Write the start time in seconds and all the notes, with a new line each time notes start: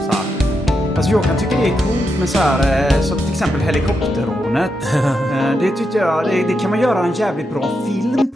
Already playing: D3 E3 G3 B3 D4 E4 G4
0.12 snare, clap, closed hi-hat
0.40 E1 D5, kick, closed hi-hat
0.67 D2 C3 F#3 C4 D4 A4 E5, kick, high tom
0.96 D2 F#5, mid tom
1.10 mid tom
1.23 C2 A5, clap, mid tom
1.38 B5
1.51 C2 F#3 C4 D4 F#4 C6, floor tom
1.65 floor tom
1.78 D2 C3 F#3 C4 D4 A4, kick, crash
2.07 D2, closed hi-hat
2.35 D2, snare, clap, closed hi-hat
2.63 E2, kick, closed hi-hat
2.90 D#2 C#3 G3 C#4 D#4 A#4, kick, closed hi-hat
3.18 D#2, closed hi-hat
3.46 D#2, clap, high tom
3.60 mid tom
3.74 G1, mid tom
3.88 floor tom
4.01 A#2 G#3 A#3 C4 D#4 A#4
4.30 G#4
4.43 A#4
4.85 C5
5.13 C5
5.39 G#3 A#3 C4 D#4 A#4
5.56 G#4
5.98 G#4
6.23 G#3 A#3 B3 D#4 F4
6.30 C4
7.62 G#3 A#3 C4 D#4 A#4
8.18 D#3 F3 G#3 C4 D#4 F4 G#4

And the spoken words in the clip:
så här. Alltså jag kan tycka det är coolt med så här, eh, som till exempel helikopterrånet. Eh, det tyckte jag, det, det kan man göra en jävligt bra film